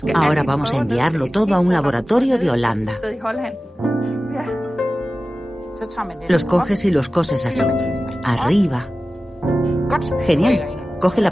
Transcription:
0.03 3.79 F2 soft
0.03 3.80 D3 soft
0.03 3.79 A3 soft
0.03 3.81 G4 soft
2.41 3.06 A4 soft
2.87 3.61 C5 soft
3.34 4.00 D5 soft
3.79 7.56 A#2 medium
3.79 7.57 A3 medium
3.83 7.55 C4 soft
3.83 6.32 D4 medium
4.47 4.75 A4 medium
4.78 6.30 C5 medium
6.31 7.56 A#3 soft
6.31 7.57 D4 soft
7.29 7.57 C5 medium
7.54 9.43 A2 soft
7.54 9.44 G3 soft
7.54 9.44 B3 soft
7.54 9.44 C4 medium
7.59 9.11 E5 medium
9.43 11.27 D2 medium
9.43 11.27 A#2 medium
9.43 11.27 F#3 medium
9.43 11.27 C4 medium
9.48 11.27 F4 medium
10.11 10.40 C5 medium
10.43 11.27 D5 medium

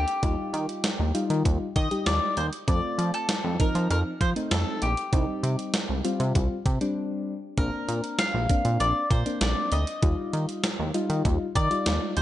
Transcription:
0.00 1.81 G4 medium
0.08 closed hi-hat medium
0.23 0.36 D#2 loud
0.23 0.85 G3 medium
0.23 0.85 D#4 medium
0.23 0.85 F4 medium
0.23 kick loud
0.23 closed hi-hat medium
0.53 0.66 D#3 medium
0.53 closed hi-hat medium
0.69 closed hi-hat soft
0.84 snare loud
0.84 closed hi-hat medium
0.99 1.12 D#2 loud
1.15 1.67 G3 medium
1.15 1.67 D#4 medium
1.15 1.67 F4 loud
1.15 closed hi-hat medium
1.30 1.43 D#3 medium
1.30 closed hi-hat medium
1.45 1.58 D#2 loud
1.45 kick medium
1.45 closed hi-hat medium
1.76 1.89 D#3 loud
1.76 2.04 D#5 loud
1.76 kick medium
1.76 closed hi-hat medium
1.91 2.43 G3 medium
1.91 2.43 D#4 medium
1.91 2.43 G4 medium
1.91 closed hi-hat medium
2.06 2.20 D#2 loud
2.06 2.37 D5 medium
2.06 snare loud
2.06 closed hi-hat medium
2.37 2.50 D#2 loud
2.37 2.46 C5 medium
2.37 closed hi-hat medium
2.53 closed hi-hat medium
2.68 2.81 F2 loud
2.68 3.30 A3 medium
2.68 3.30 C4 medium
2.68 3.30 F4 medium
2.68 3.15 D5 loud
2.68 kick loud
2.68 closed hi-hat medium
2.98 3.11 F3 loud
2.98 closed hi-hat medium
3.14 3.61 A4 medium
3.14 closed hi-hat soft
3.29 snare loud
3.29 closed hi-hat medium
3.44 3.57 F2 loud
3.60 4.12 F3 medium
3.60 4.12 C4 medium
3.60 4.12 D#4 medium
3.60 3.89 A#4 medium
3.60 kick medium
3.60 closed hi-hat medium
3.75 3.88 F3 loud
3.75 closed hi-hat medium
3.90 4.03 F2 loud
3.90 3.99 A#4 medium
3.90 closed hi-hat medium
4.21 4.34 F3 medium
4.21 4.29 C5 medium
4.21 kick medium
4.21 closed hi-hat medium
4.36 4.88 A3 medium
4.36 4.88 C4 medium
4.36 4.88 D#4 medium
4.36 closed hi-hat medium
4.51 4.64 F2 loud
4.51 4.80 A4 medium
4.51 snare loud
4.51 closed hi-hat medium
4.82 4.95 A#1 medium
4.82 6.62 G4 medium
4.82 closed hi-hat medium
4.97 closed hi-hat medium
5.13 5.26 C2 loud
5.13 5.75 G3 medium
5.13 5.75 C4 medium
5.13 5.75 D#4 medium
5.13 kick loud
5.13 closed hi-hat medium
5.43 5.56 C3 medium
5.43 closed hi-hat medium
5.59 closed hi-hat soft
5.74 snare loud
5.74 closed hi-hat medium
5.89 6.02 C2 medium
6.04 6.57 G3 medium
6.04 6.57 C4 medium
6.04 6.57 F4 medium
6.04 closed hi-hat medium
6.20 6.33 C3 loud
6.20 closed hi-hat medium
6.35 6.48 C2 loud
6.35 kick medium
6.35 closed hi-hat medium
6.66 6.79 C3 loud
6.66 kick medium
6.66 closed hi-hat medium
6.81 7.33 G3 medium
6.81 7.33 C4 medium
6.81 7.33 D4 medium
6.81 closed hi-hat medium
7.58 7.71 A#1 loud
7.58 8.20 A#3 medium
7.58 8.20 C4 medium
7.58 8.20 D4 medium
7.58 8.21 A#4 medium
7.58 kick loud
7.58 closed hi-hat medium
7.88 8.01 A#2 loud
7.88 closed hi-hat medium
8.04 closed hi-hat soft
8.19 8.82 F5 loud
8.19 snare loud
8.19 closed hi-hat medium
8.34 8.47 A#1 medium
8.49 9.01 A#3 medium
8.49 9.02 C4 medium
8.49 9.01 D4 medium
8.49 kick medium
8.49 closed hi-hat medium
8.65 8.78 A#2 medium
8.65 closed hi-hat medium
8.80 8.93 A#1 loud
8.80 9.10 D5 loud
8.80 closed hi-hat medium
9.11 9.24 A#2 loud
9.11 9.41 C5 medium
9.11 kick medium
9.11 closed hi-hat medium
9.26 9.78 A#3 medium
9.26 9.78 C4 medium
9.26 9.78 D4 medium
9.26 closed hi-hat medium
9.41 9.54 A#1 loud
9.41 9.72 D5 medium
9.41 snare loud
9.41 closed hi-hat medium
9.72 9.85 D2 medium
9.72 10.29 D#5 medium
9.72 closed hi-hat medium
9.87 closed hi-hat medium
10.02 10.15 D#2 loud
10.02 10.65 G3 medium
10.02 10.65 D#4 medium
10.02 10.65 F4 medium
10.02 kick loud
10.02 closed hi-hat medium
10.33 10.46 D#3 medium
10.33 closed hi-hat medium
10.49 closed hi-hat soft
10.64 snare loud
10.64 closed hi-hat medium
10.79 10.92 D#2 loud
10.94 11.46 G3 medium
10.94 11.46 D#4 medium
10.94 11.46 F4 loud
10.94 closed hi-hat medium
11.10 11.23 D#3 loud
11.10 closed hi-hat medium
11.25 11.38 D#2 loud
11.25 kick medium
11.25 closed hi-hat medium
11.55 11.68 D#3 loud
11.55 12.16 D5 loud
11.55 kick medium
11.55 closed hi-hat medium
11.71 12.21 G3 medium
11.71 12.21 D#4 medium
11.71 12.21 F4 medium
11.71 closed hi-hat medium
11.86 11.99 D#2 loud
11.86 snare loud
11.86 closed hi-hat medium
12.17 12.21 D#2 loud
12.17 12.21 C5 loud
12.17 closed hi-hat medium

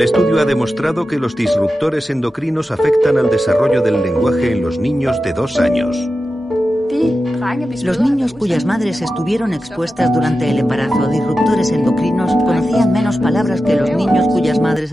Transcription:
0.00 1.43 B2 medium
0.00 0.17 F#4 medium
0.00 0.17 G4 medium
0.00 0.17 A4 medium
0.00 0.15 B4 medium
0.14 4.17 A3 medium
0.14 1.46 C#5 loud
1.45 2.80 D5 medium
2.79 3.02 A4 medium
3.03 3.25 B4 medium
3.24 3.47 C#5 medium
3.48 3.71 D5 medium
3.69 3.93 B4 medium
3.94 4.17 C#5 medium
4.16 6.98 E2 medium
4.16 5.08 B4 medium
5.07 5.55 E5 medium
5.55 6.98 B3 soft
5.55 6.98 D4 soft
5.55 6.52 D5 medium
6.50 7.01 A4 medium
7.01 9.96 B2 soft
7.01 8.51 B4 soft
8.51 9.96 B3 soft
8.51 9.97 D4 soft
9.02 9.96 F#5 soft
9.02 9.98 B5 soft
9.07 9.99 D6 soft
9.99 10.45 B2 medium
9.99 10.91 F#5 medium
10.47 10.88 A3 soft
10.47 10.89 B3 soft
10.47 10.89 D4 soft
10.91 11.34 A3 soft
10.91 11.34 B3 soft
10.91 11.34 D4 soft
10.91 11.37 B5 medium
11.37 11.80 A3 soft
11.37 11.80 B3 soft
11.37 11.80 D4 soft
11.37 12.29 A5 medium
11.84 12.25 A3 soft
11.84 12.25 B3 soft
11.84 12.25 D4 soft
12.28 12.71 A3 soft
12.28 12.71 B3 soft
12.28 12.71 D4 soft
12.28 12.74 F#5 medium
12.73 13.19 B2 medium
12.73 13.64 E5 medium
13.21 13.62 A3 soft
13.21 13.62 B3 soft
13.21 13.62 D4 soft
13.65 14.06 A3 soft
13.65 14.06 B3 soft
13.65 14.07 D4 soft
13.65 14.10 D5 medium
14.08 14.50 A3 soft
14.08 14.50 B3 soft
14.08 14.50 D4 medium
14.08 14.77 F#5 medium
14.54 14.77 A3 soft
14.54 14.77 B3 soft
14.54 14.77 D4 soft

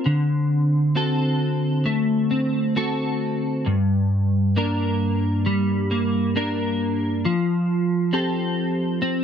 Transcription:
0.00 0.95 C4 soft
0.00 0.15 F4 soft
0.00 0.16 A#4 soft
0.06 3.66 D3 medium
0.96 2.30 C4 soft
0.96 2.75 F#4 soft
0.96 2.76 A4 soft
1.86 3.75 A3 soft
2.31 2.75 C4 soft
2.76 3.75 C4 soft
2.76 3.76 F#4 soft
2.76 3.76 A4 soft
3.66 7.25 G2 medium
4.56 5.90 A#3 soft
4.56 6.35 D4 soft
4.56 6.36 A#4 soft
5.46 7.25 G3 medium
5.91 6.34 A#3 soft
6.36 7.34 A#3 soft
6.36 7.34 D4 soft
6.36 7.34 A#4 medium
7.25 9.24 F3 medium
8.13 9.01 C4 soft
8.13 9.24 G4 soft
8.13 9.24 A4 medium
9.02 9.24 C4 medium

